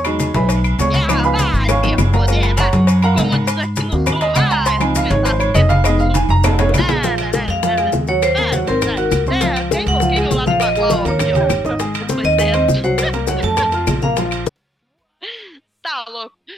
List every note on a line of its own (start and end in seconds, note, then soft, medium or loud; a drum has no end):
0.00 0.29 E2 loud
0.00 0.33 C#5 medium
0.00 0.32 C#6 medium
0.05 0.48 F#3 medium
0.05 0.48 G#3 medium
0.05 0.48 D#4 medium
0.05 cowbell medium
0.05 high conga soft
0.05 low agogo loud
0.05 claves medium
0.05 maracas soft
0.19 cowbell medium
0.19 high conga loud
0.19 low agogo medium
0.19 maracas medium
0.34 0.76 B1 loud
0.34 0.77 B4 medium
0.34 0.77 E5 medium
0.34 0.77 G#5 medium
0.34 0.77 B5 medium
0.34 cowbell medium
0.34 high conga loud
0.34 maracas soft
0.49 cowbell loud
0.49 high conga soft
0.49 low agogo medium
0.49 maracas medium
0.64 high conga soft
0.64 low agogo medium
0.64 claves medium
0.64 maracas soft
0.79 1.48 C#2 medium
0.79 1.22 C#5 medium
0.79 1.22 C#6 loud
0.79 cowbell medium
0.79 high conga medium
0.79 low timbale medium
0.79 maracas medium
0.94 cowbell medium
0.94 high conga medium
0.94 low agogo medium
0.94 maracas soft
1.09 1.82 F3 medium
1.09 1.83 B3 medium
1.09 1.83 D#4 medium
1.09 cowbell loud
1.09 high conga soft
1.09 low agogo loud
1.09 claves medium
1.09 maracas medium
1.24 1.66 B4 medium
1.24 1.66 F5 medium
1.24 1.66 G#5 medium
1.24 1.66 B5 loud
1.24 high conga soft
1.24 maracas soft
1.39 cowbell medium
1.39 high conga loud
1.39 low agogo medium
1.39 maracas medium
1.53 1.95 G#1 loud
1.53 high conga soft
1.53 maracas soft
1.68 2.11 C#5 medium
1.68 2.11 F5 medium
1.68 2.11 G#5 medium
1.68 2.11 C#6 loud
1.68 cowbell loud
1.68 high bongo medium
1.68 high conga soft
1.68 low conga medium
1.68 low agogo loud
1.68 claves medium
1.68 maracas medium
1.83 1.97 F3 medium
1.83 1.98 B3 soft
1.83 1.98 D#4 medium
1.83 cowbell medium
1.83 high bongo loud
1.83 high conga soft
1.83 low agogo medium
1.83 maracas soft
1.98 2.67 F#1 medium
1.98 cowbell medium
1.98 low bongo medium
1.98 high conga medium
1.98 low timbale medium
1.98 low agogo loud
1.98 claves medium
1.98 maracas medium
2.13 2.55 A#4 medium
2.13 2.55 F5 medium
2.13 2.56 F#5 medium
2.13 2.55 A#5 medium
2.13 cowbell medium
2.13 low bongo medium
2.13 maracas soft
2.28 2.48 G#3 medium
2.28 2.49 A#3 medium
2.28 2.49 F4 medium
2.28 cowbell loud
2.28 high conga soft
2.28 maracas medium
2.43 cowbell medium
2.43 high conga soft
2.43 low agogo loud
2.43 claves medium
2.43 maracas soft
2.57 3.01 C#5 medium
2.57 3.01 F#5 medium
2.57 3.01 A#5 medium
2.57 3.00 C#6 loud
2.57 cowbell medium
2.57 high conga medium
2.57 low agogo medium
2.57 maracas medium
2.73 3.15 F#2 loud
2.73 cowbell medium
2.73 high conga loud
2.73 maracas soft
2.87 cowbell loud
2.87 high conga soft
2.87 low agogo medium
2.87 maracas medium
3.02 3.45 A#4 medium
3.02 3.45 F5 medium
3.02 3.45 F#5 medium
3.02 3.45 A#5 loud
3.02 high conga soft
3.02 low agogo loud
3.02 claves medium
3.02 maracas soft
3.17 3.86 G#2 medium
3.17 cowbell medium
3.17 high conga medium
3.17 low timbale medium
3.17 maracas medium
3.32 cowbell medium
3.32 high conga medium
3.32 low agogo medium
3.32 maracas soft
3.47 cowbell loud
3.47 high conga soft
3.47 low agogo loud
3.47 claves medium
3.47 maracas medium
3.62 high conga soft
3.62 maracas soft
3.76 cowbell medium
3.76 high conga loud
3.76 low agogo medium
3.76 maracas medium
3.91 4.34 D#2 loud
3.91 4.12 A#3 medium
3.91 4.12 C4 soft
3.91 4.13 F#4 medium
3.91 high conga soft
3.91 maracas soft
4.06 cowbell loud
4.06 high conga soft
4.06 low conga medium
4.06 low agogo loud
4.06 claves medium
4.06 maracas medium
4.21 4.36 D#5 loud
4.21 cowbell medium
4.21 high conga soft
4.21 low agogo medium
4.21 maracas soft
4.35 5.05 C#2 loud
4.35 4.51 F#5 medium
4.35 cowbell medium
4.35 high conga medium
4.35 low timbale medium
4.35 low agogo loud
4.35 claves medium
4.35 maracas medium
4.50 4.66 A#5 loud
4.50 cowbell medium
4.50 maracas soft
4.66 4.81 C6 loud
4.66 cowbell loud
4.66 high conga soft
4.66 maracas medium
4.80 5.80 F3 medium
4.80 5.81 C4 medium
4.80 5.81 D#4 medium
4.80 4.95 G#5 loud
4.80 cowbell medium
4.80 high conga soft
4.80 low agogo loud
4.80 claves medium
4.80 maracas soft
4.95 5.11 F5 loud
4.95 cowbell medium
4.95 high conga loud
4.95 low agogo medium
4.95 maracas medium
5.10 5.52 G#1 loud
5.10 5.25 C#5 loud
5.10 cowbell medium
5.10 high conga loud
5.10 maracas soft
5.25 5.40 C5 medium
5.25 cowbell loud
5.25 high conga soft
5.25 low agogo medium
5.25 maracas medium
5.40 5.54 C#5 medium
5.40 high conga soft
5.40 low agogo loud
5.40 claves medium
5.40 maracas soft
5.54 6.24 F1 loud
5.54 5.69 D#5 loud
5.54 cowbell medium
5.54 high conga loud
5.54 low timbale medium
5.54 maracas medium
5.69 5.84 F5 loud
5.69 cowbell medium
5.69 high conga loud
5.69 low agogo medium
5.69 maracas soft
5.84 6.05 G#3 medium
5.84 6.05 B3 medium
5.84 6.05 D#4 medium
5.84 6.00 D#5 loud
5.84 cowbell loud
5.84 low agogo loud
5.84 claves medium
5.84 maracas medium
5.99 6.14 F5 loud
5.99 high conga soft
5.99 maracas soft
6.14 6.30 G#5 loud
6.14 cowbell medium
6.14 high conga loud
6.14 high timbale medium
6.14 low agogo medium
6.14 maracas medium
6.29 6.71 F1 loud
6.29 6.44 A#5 loud
6.29 high conga soft
6.29 maracas soft
6.44 6.64 A3 medium
6.44 6.64 C#4 medium
6.44 6.65 D#4 medium
6.44 6.59 A5 medium
6.44 cowbell loud
6.44 high conga soft
6.44 low conga medium
6.44 low timbale loud
6.44 low agogo loud
6.44 claves medium
6.44 maracas medium
6.59 6.68 C#5 loud
6.59 cowbell medium
6.59 high bongo loud
6.59 high conga soft
6.59 low conga medium
6.59 low timbale medium
6.59 low agogo medium
6.59 maracas soft
6.69 high bongo medium
6.74 7.43 A#1 loud
6.74 cowbell medium
6.74 high conga medium
6.74 low timbale medium
6.74 low agogo loud
6.74 claves medium
6.74 maracas medium
6.79 low bongo loud
6.89 cowbell medium
6.89 low bongo loud
6.89 high conga medium
6.89 low timbale medium
6.89 maracas soft
7.03 7.28 F3 medium
7.03 7.29 F4 medium
7.03 7.29 F5 medium
7.03 high bongo medium
7.03 high timbale medium
7.03 maracas medium
7.18 high conga soft
7.18 high timbale medium
7.18 claves medium
7.18 maracas soft
7.33 7.58 G#3 medium
7.33 7.58 G#4 medium
7.33 7.58 G#5 medium
7.33 high bongo medium
7.33 high conga medium
7.33 maracas medium
7.48 7.89 F2 loud
7.48 7.91 F5 loud
7.48 high bongo soft
7.48 high timbale medium
7.48 maracas soft
7.63 7.75 F3 medium
7.63 7.76 F4 medium
7.63 7.76 F5 medium
7.63 high bongo medium
7.63 high conga soft
7.63 maracas medium
7.78 8.03 G#3 medium
7.78 8.03 G#4 medium
7.78 8.03 G#5 medium
7.78 high bongo soft
7.78 high conga soft
7.78 high timbale medium
7.78 claves medium
7.78 maracas soft
7.92 8.62 D#2 medium
7.92 high bongo soft
7.92 low bongo medium
7.92 high conga medium
7.92 low timbale medium
7.92 maracas medium
8.07 8.33 F#3 medium
8.07 8.33 F#4 medium
8.07 8.24 C#5 medium
8.07 8.33 F#5 medium
8.07 high bongo soft
8.07 maracas soft
8.22 8.51 C5 medium
8.22 high bongo medium
8.22 high conga soft
8.22 high timbale medium
8.22 claves medium
8.22 maracas medium
8.37 8.50 A#3 medium
8.37 8.50 A#4 medium
8.37 8.50 A#5 medium
8.37 high conga soft
8.37 high timbale medium
8.37 maracas soft
8.52 8.65 F#3 medium
8.52 8.65 F#4 medium
8.52 8.65 F#5 medium
8.52 high bongo medium
8.52 high conga loud
8.52 maracas medium
8.67 9.09 G#1 loud
8.67 8.92 C4 medium
8.67 9.23 A#4 medium
8.67 8.92 C5 medium
8.67 8.92 C6 medium
8.67 high bongo soft
8.67 high conga soft
8.67 high timbale medium
8.67 maracas soft
8.82 high bongo medium
8.82 high conga soft
8.82 low conga medium
8.82 high timbale loud
8.82 claves medium
8.82 maracas medium
8.96 9.22 F#4 medium
8.96 9.22 F#5 medium
8.96 9.22 F#6 medium
8.96 high bongo soft
8.96 high conga soft
8.96 high timbale medium
8.96 maracas soft
9.11 9.81 C#2 medium
9.11 high bongo soft
9.11 low bongo medium
9.11 high conga medium
9.11 high timbale medium
9.11 claves medium
9.11 maracas medium
9.26 9.40 C4 medium
9.26 9.40 C5 medium
9.26 9.40 C6 medium
9.26 high bongo soft
9.26 high conga medium
9.26 maracas soft
9.41 9.67 F3 medium
9.41 9.67 F4 medium
9.41 9.67 F5 medium
9.41 high bongo medium
9.41 high conga soft
9.41 high timbale medium
9.41 maracas medium
9.56 high conga soft
9.56 high timbale medium
9.56 claves medium
9.56 maracas soft
9.71 9.96 G#3 medium
9.71 9.97 G#4 medium
9.71 9.97 G#5 medium
9.71 high bongo medium
9.71 high conga medium
9.71 maracas medium
9.86 10.28 C#2 loud
9.86 10.29 F#5 loud
9.86 high bongo soft
9.86 high timbale medium
9.86 maracas soft
10.00 10.14 F3 medium
10.00 10.14 F4 medium
10.00 10.14 F5 medium
10.00 high bongo medium
10.00 high conga soft
10.00 maracas medium
10.16 10.41 G#3 medium
10.16 10.41 G#4 medium
10.16 10.41 G#5 medium
10.16 high bongo soft
10.16 high conga soft
10.16 high timbale medium
10.16 claves medium
10.16 maracas soft
10.31 11.00 A#1 medium
10.31 high bongo soft
10.31 low bongo medium
10.31 high conga medium
10.31 low timbale medium
10.31 maracas medium
10.46 10.71 F3 medium
10.46 10.71 F4 medium
10.46 10.71 F5 medium
10.46 10.61 F5 medium
10.46 high bongo soft
10.46 high conga medium
10.46 maracas soft
10.60 10.89 D#5 medium
10.60 high bongo medium
10.60 high conga soft
10.60 high timbale medium
10.60 claves medium
10.60 maracas medium
10.75 10.89 G#3 medium
10.75 10.89 G#4 medium
10.75 10.89 G#5 medium
10.75 high conga soft
10.75 high timbale medium
10.75 maracas soft
10.90 11.03 F3 medium
10.90 11.03 F4 medium
10.90 11.04 F5 medium
10.90 high bongo medium
10.90 high conga loud
10.90 maracas medium
11.05 11.47 D#2 loud
11.05 11.30 A#3 medium
11.05 11.30 A#4 medium
11.05 11.62 C#5 medium
11.05 11.30 A#5 medium
11.05 high bongo soft
11.05 high conga soft
11.05 high timbale medium
11.05 maracas soft
11.19 high bongo medium
11.19 high conga soft
11.19 low conga medium
11.19 high timbale medium
11.19 claves medium
11.19 maracas medium
11.35 11.60 G4 medium
11.35 11.60 G5 medium
11.35 11.60 G6 medium
11.35 high bongo soft
11.35 high conga medium
11.35 high timbale medium
11.35 maracas soft
11.49 12.19 G#1 medium
11.49 high bongo soft
11.49 low bongo medium
11.49 low conga medium
11.49 high timbale medium
11.49 claves medium
11.49 maracas medium
11.65 11.77 D#4 medium
11.65 11.78 D#5 medium
11.65 11.78 D#6 medium
11.65 high bongo soft
11.65 low conga medium
11.65 maracas soft
11.79 12.04 G#3 medium
11.79 12.04 G#4 medium
11.79 12.04 G#5 medium
11.79 high bongo medium
11.79 high conga soft
11.79 high timbale medium
11.79 maracas medium
11.94 high conga soft
11.94 high timbale medium
11.94 claves medium
11.94 maracas soft
12.09 12.34 C4 medium
12.09 12.34 C5 medium
12.09 12.34 C6 medium
12.09 high bongo medium
12.09 high conga medium
12.09 maracas medium
12.24 12.65 D#2 medium
12.24 12.66 D#5 loud
12.24 high bongo soft
12.24 high timbale medium
12.24 maracas soft
12.38 12.51 G#3 medium
12.38 12.51 G#4 medium
12.38 12.51 G#5 medium
12.38 high bongo medium
12.38 high conga soft
12.38 maracas medium
12.54 12.78 C4 medium
12.54 12.78 C5 medium
12.54 12.79 C6 medium
12.54 high bongo soft
12.54 high conga soft
12.54 high timbale medium
12.54 claves medium
12.54 maracas soft
12.68 13.37 C2 medium
12.68 high bongo soft
12.68 low bongo medium
12.68 high conga medium
12.68 maracas medium
12.83 13.08 F#3 medium
12.83 13.08 F#4 medium
12.83 12.98 C5 medium
12.83 13.09 F#5 medium
12.83 high bongo soft
12.83 maracas soft
12.98 high bongo medium
12.98 high conga soft
12.98 high timbale medium
12.98 claves medium
12.98 maracas medium
13.13 13.25 A#3 medium
13.13 13.26 A#4 medium
13.13 13.26 A#5 medium
13.13 high conga soft
13.13 high timbale medium
13.13 maracas soft
13.27 13.41 F#3 medium
13.27 13.41 F#4 medium
13.27 13.41 F#5 medium
13.27 high bongo medium
13.27 high conga medium
13.27 maracas medium
13.42 13.84 F2 loud
13.42 13.67 A3 medium
13.42 13.68 A4 medium
13.42 13.68 A5 medium
13.42 13.85 A5 loud
13.42 high bongo soft
13.42 high conga soft
13.42 high timbale medium
13.42 maracas soft
13.57 high bongo medium
13.57 high conga soft
13.57 low conga medium
13.57 high timbale medium
13.57 claves medium
13.57 maracas medium
13.72 13.98 F4 medium
13.72 13.98 F5 medium
13.72 13.98 F6 medium
13.72 high bongo soft
13.72 high conga soft
13.72 high timbale medium
13.72 maracas soft
13.87 14.49 A#1 medium
13.87 high bongo soft
13.87 low bongo medium
13.87 high conga medium
13.87 high timbale medium
13.87 low timbale medium
13.87 claves medium
13.87 maracas medium
14.02 14.15 A#3 medium
14.02 14.15 A#4 medium
14.02 14.16 F5 medium
14.02 14.15 A#5 medium
14.02 high bongo soft
14.02 high conga medium
14.02 maracas soft
14.17 14.42 F3 medium
14.17 14.42 F4 medium
14.17 14.42 F5 medium
14.17 high bongo medium
14.17 high conga soft
14.17 high timbale medium
14.17 maracas medium
14.31 high conga soft
14.31 high timbale medium
14.31 claves medium
14.31 maracas soft
14.46 high conga medium